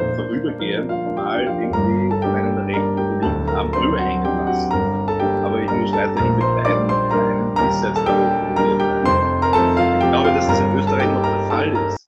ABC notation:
X:1
M:3/4
L:1/16
Q:1/4=122
K:Bb
V:1 name="Grand piano"
c4 B2 [Ff]2 [Gg]2 [Ff]2 | [K:Gm] [Bb]3 [Aa] [Gg]4 [Bb]2 [Gg]2 | [Aa]2 [Bb]2 [cc']2 [^F^f]2 [Gg]2 [Ff]2 | [Bb]3 [Aa] [Gg]4 [Bb]2 [Aa]2 |
[Bb]2 [cc']2 [dd']2 [cc']2 [Bb]2 z2 | [K:Eblyd] [Bb]3 [Aa] [Gg]4 [Bb]2 [Gg]2 | [cc']3 [Bb] [Aa]2 [Ff]2 [Gg]2 [Ff]2 | [Bb]3 [Aa] [Gg]2 [Bb]2 [Aa]2 [Bb]2 |]
V:2 name="Grand piano"
B,, [B,D] B, [B,D] F, [B,D] B, [B,D]2 [B,D] F, [B,D] | [K:Gm] [G,,,G,,]4 [G,B,D]4 [G,B,D]4 | [D,,,D,,]4 [^F,CD]4 [F,CD]4 | [G,,,G,,]4 [G,B,D]4 [G,B,D]4 |
[B,,,B,,]4 [G,B,D]4 [G,B,D]4 | [K:Eblyd] [E,,,E,,]4 [G,B,D]4 [G,B,D]4 | [F,,,F,,]4 [F,A,C]4 [F,A,C]4 | [G,,,G,,]4 [B,E]4 [B,E]4 |]